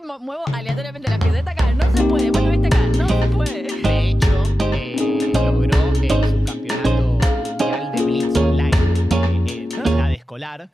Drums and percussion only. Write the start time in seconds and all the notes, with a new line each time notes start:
0.47 high tom
0.69 high tom
1.07 mid tom
1.21 mid tom
1.59 floor tom
1.82 floor tom
1.97 closed hi-hat
2.19 closed hi-hat
2.34 closed hi-hat
2.71 kick, cross-stick, closed hi-hat
2.94 closed hi-hat
3.08 closed hi-hat
3.46 closed hi-hat
3.69 closed hi-hat
3.85 closed hi-hat
4.22 kick, cross-stick, closed hi-hat
4.45 closed hi-hat
4.60 closed hi-hat
4.98 closed hi-hat
5.20 closed hi-hat
5.34 closed hi-hat
5.72 kick, cross-stick, closed hi-hat
5.95 closed hi-hat
6.10 closed hi-hat
6.47 closed hi-hat
6.69 cross-stick, closed hi-hat
6.85 closed hi-hat
7.22 kick, cross-stick, closed hi-hat
7.45 closed hi-hat
7.59 closed hi-hat
7.97 closed hi-hat
8.20 closed hi-hat
8.35 closed hi-hat
8.72 kick, cross-stick, closed hi-hat
8.95 closed hi-hat
9.11 closed hi-hat
9.48 closed hi-hat
9.71 closed hi-hat
9.86 closed hi-hat